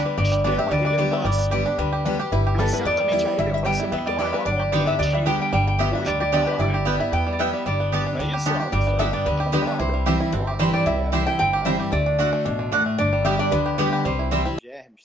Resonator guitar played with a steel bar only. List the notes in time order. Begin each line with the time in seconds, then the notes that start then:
0.06 B4
0.18 D5
0.45 D5
0.59 E5
0.69 C#5 D5
0.86 D5
0.99 D5
1.13 E5
1.26 D5
1.52 D5
1.79 B4
2.32 B4
2.60 A4
2.74 B4
2.86 D5
3.39 E5
3.54 E5
3.66 G5
3.93 E5
4.07 D5
4.20 D5
4.34 B4
4.46 D5
4.87 E5
4.99 D5
5.14 E5
5.27 G5
5.42 G5
5.54 G5
5.67 G5
5.80 E5
5.95 E5
6.07 D5
6.21 D5
6.33 D5
6.47 B4
6.60 D5
7.01 E5
7.13 G5
7.33 D5
7.40 E5
7.67 D5
8.72 D5
8.99 E5
9.13 D5
9.26 B4
9.53 B4
9.80 C5
10.73 D5
10.87 E5
11.27 G5
11.39 G5
11.66 E5
11.92 D5
12.98 D5
13.25 E5
13.39 D5
13.52 B4
13.79 B4
14.06 C5